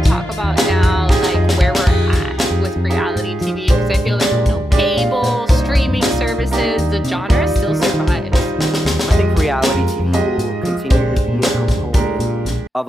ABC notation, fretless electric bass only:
X:1
M:7/8
L:1/16
Q:1/4=116
K:Fdor
V:1 name="Fretless electric bass" clef=bass
F, z2 E,, z F,,2 E,, z2 F,,2 E,, z | F,,3 C,, z F,, z F,,2 z A,,2 F, z | B,,,2 z B,, z B,,2 D,,2 z B,, z B,, z | C,,3 G,, z C,, z C,,2 z E,,2 C, z |
E,,2 z E, z E,2 G,,2 z E,2 E,, z | F,,3 C,, z F,, z F,,2 z A,,2 F, z | B,,,2 z B,, z B,,2 D,,2 z B,,2 B,,, z |]